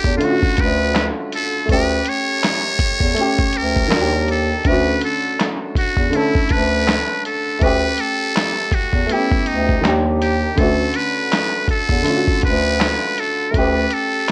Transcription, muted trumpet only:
Already playing: G4
0.17 F4
0.24 F#4
0.61 B4
1.35 A4
1.72 B4
2.08 C#5
3.57 A#4
4.31 A4
4.67 B4
5.04 A4
5.79 F#4
6.16 E4
6.52 B4
7.26 A4
7.63 B4
8.00 A4
8.74 F#4
9.12 E4
9.47 D#4
10.22 G4
10.59 A4
10.96 B4
11.71 A4
12.45 B4
13.20 A4
13.51 A#4
13.56 B4
13.93 A4

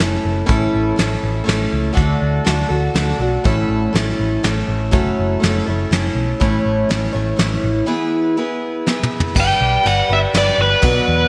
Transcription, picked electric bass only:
0.00 F#1
0.25 F#1
0.49 A1
0.74 A1
0.98 A1
1.23 A1
1.48 A1
1.73 C#2
1.98 D2
2.22 D2
2.46 D2
2.70 D2
2.94 D2
3.19 B1
3.45 A1
3.69 A1
3.94 A1
4.19 A1
4.44 A1
4.68 A1
4.93 F#1
5.19 F#1
5.43 F#1
5.68 F#1
5.91 F#1
6.15 B1
6.41 A1
6.66 A1
6.90 A1
7.15 A1
7.39 A1
7.64 A1
9.36 G1
9.61 B1
9.85 G1
10.09 G1
10.34 G1
10.58 G1
10.83 B1
11.08 E2

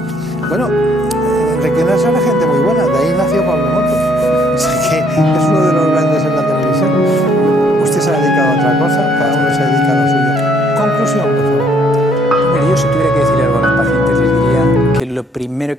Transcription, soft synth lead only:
0.66 G#4
1.10 A4
1.55 B4
2.87 C#5
3.31 D#5
4.63 E5
5.06 D#5
6.82 C#5
7.27 G#4
8.13 G#5
8.58 F#5
10.35 E5
10.79 D#5
11.23 G#4
11.60 B4
11.67 A4
12.11 B4
12.55 C#5
13.81 C#5
13.87 B4
14.76 G#4

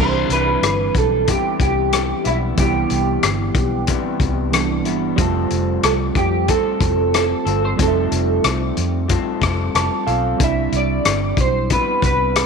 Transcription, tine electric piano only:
Already playing: E3 G3
0.00 C4 D4
2.55 E3 G3 B3
2.60 E4
4.52 E3 G3 B3 D4
5.16 G3 A3 C4
5.21 F4
7.76 G3 A3 C4
7.81 D#4
7.88 E5
9.75 A5
10.07 F5
10.37 G3 C4
10.41 D4 E4

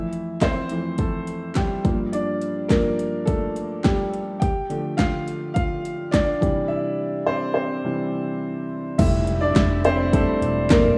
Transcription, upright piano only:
Already playing: F2 E3 A3 E4 E5
0.42 C4 C5
0.71 F2 E3 A3
1.00 A3 A4
1.56 G3 G4
1.85 G2 F3 A#3
2.13 D4 D5
2.68 G2 F3 A#3 A#4
3.25 A3 A4
3.84 G3 G4
4.40 G4 G5
4.70 D3 F3 A3
4.97 F4 F5
5.54 F4 F5
6.11 D4 D5
6.41 C3 E3 G3
6.68 E4 E5
7.26 C4 C5
7.54 C4 C5
7.84 C3 E3 G3
8.98 G3 A3 E4 E5
9.41 D4 D5
9.85 C4 C5
10.13 G3 A3 E4 A4
10.70 A#3 A#4

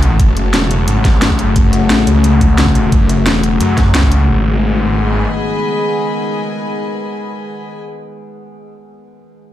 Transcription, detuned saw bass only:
Already playing: C#2
0.20 F#1
0.54 E1
0.88 G#1
1.35 G1
1.56 F#1
1.90 A1
2.07 C#2
2.41 C#2
2.92 F#1
3.26 E1
3.60 F#2
3.95 C#2
4.29 G#1

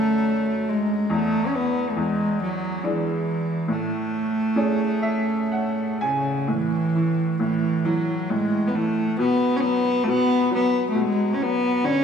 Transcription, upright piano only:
Already playing: F#2 D3 F#3 C#4
1.09 E2
1.96 E2
2.84 E3 G#3 D4
3.68 A2
4.56 A3 C#4 G#4
5.02 E5
5.52 F#5
6.01 G#5
6.48 A2
6.95 E3
7.40 A2
7.85 E3
8.30 A2
8.75 E3
9.19 B2
9.63 F#3
10.07 B2
10.51 F#3
10.95 B2
11.41 F#3
11.84 D3

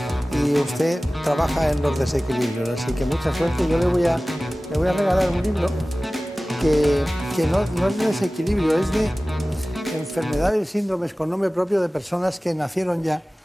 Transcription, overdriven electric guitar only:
0.09 B2
0.33 B2
0.56 D#3
0.68 B2
1.15 D#3
1.49 D#3
1.62 B2
1.85 D#3
2.32 A3
2.78 B2
3.12 D#3
3.35 F#3
3.47 B2
3.58 F#3
3.71 B2
3.81 B2
4.05 B2
4.28 D#3
4.41 B2
4.87 D#3
5.21 D#3
5.34 B2
5.57 D#3
6.03 A3
6.50 B2
6.84 D#3
7.07 F#3
7.20 B2
7.31 F#3
7.43 B2
7.54 B2
7.77 B2
8.00 D#3
8.13 B2
8.59 D#3
8.93 D#3
9.06 B2
9.29 D#3
9.75 A3
10.22 B2

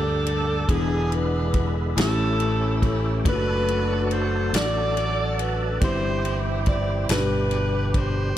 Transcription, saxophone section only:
Already playing: D4 A4
0.68 B3 D4 G#4
1.13 B4
1.97 C#4 E4 A4
2.84 A4
3.26 D4 F#4 B4
4.12 C5
4.54 F#4 A4 D5
5.40 B4
5.83 E4 G4 C5
6.69 D5
7.10 D4 G4 B4
7.96 C5

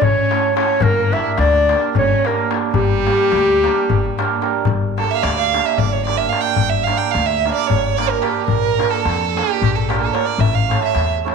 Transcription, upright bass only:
0.04 A1
0.82 G1
1.38 D2
1.96 G1
2.74 G1
3.32 D2
3.90 G1
4.67 G1
5.23 D2
5.79 G1
6.57 G1
7.15 D2
7.70 G1
8.48 A#1
9.05 F2
9.62 A#1
10.38 A1
10.95 E2

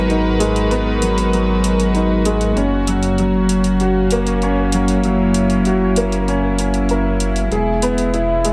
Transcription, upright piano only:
Already playing: F#3 G#3 B3 D#4
0.10 D#4
0.40 G#3
0.71 B3
1.02 F#3
1.33 F#3
1.95 D#4
2.26 G#3
2.57 C#4
2.88 F#3
3.19 F#3
3.81 F#4
4.12 A#3
4.43 C#4
4.74 F#3
5.05 F#3
5.66 F#4
5.97 A#3
6.29 C#4
6.59 C#4
6.91 A#4
7.52 G#4
7.83 B3
8.14 E4
8.45 G#3

